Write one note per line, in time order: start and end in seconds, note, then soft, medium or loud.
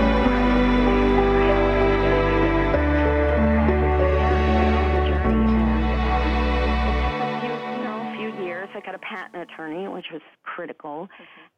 0.00 0.21 A1 medium
0.00 0.25 C#3 medium
0.00 2.74 G3 medium
0.00 0.26 A3 medium
0.00 0.11 C#4 medium
0.00 0.27 E4 medium
0.00 0.27 F#4 medium
0.00 1.25 F#4 medium
0.00 0.26 G4 medium
0.00 3.75 B4 medium
0.24 2.71 G1 medium
0.24 5.24 D3 medium
0.24 0.54 B3 medium
0.53 3.75 E4 medium
0.53 0.73 B4 medium
0.87 1.05 G4 medium
1.18 1.36 G4 medium
1.49 1.79 D5 medium
1.80 2.10 G4 medium
2.12 2.30 B4 medium
2.43 2.61 E4 medium
2.74 5.21 D2 medium
2.74 3.04 D4 medium
3.05 3.23 A4 medium
3.37 3.66 A3 medium
3.67 5.25 A3 medium
3.67 3.86 F#4 medium
3.87 5.25 F#4 medium
3.87 5.24 C#5 medium
3.99 4.29 C#5 medium
4.30 4.48 F#4 medium
4.61 4.91 F#4 medium
4.93 5.11 F#4 medium
5.24 7.08 B1 medium
5.24 8.51 D3 medium
5.24 5.53 A3 medium
5.34 8.51 A3 medium
5.44 8.51 F#4 medium
5.53 8.50 B4 medium